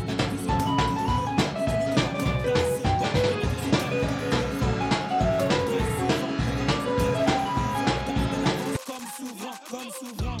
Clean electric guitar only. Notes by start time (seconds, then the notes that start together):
0.49 A5
0.67 B5
0.96 A5
1.07 B5
1.27 G#5
1.56 E5
1.67 E5
1.97 D5
2.14 D5
2.25 D5
2.44 B4
2.85 G5
3.03 D5
3.15 B4
3.33 G#4
3.74 D5
3.91 B4
4.03 D5
4.21 B4
4.81 G#5
5.11 F#5
5.20 E5
5.39 C#5
5.50 B4
5.68 A#4
5.80 A4
5.99 F#4
6.10 E4
6.68 D5
6.86 B4
7.15 E5
7.27 G5
7.46 B5
7.75 G#5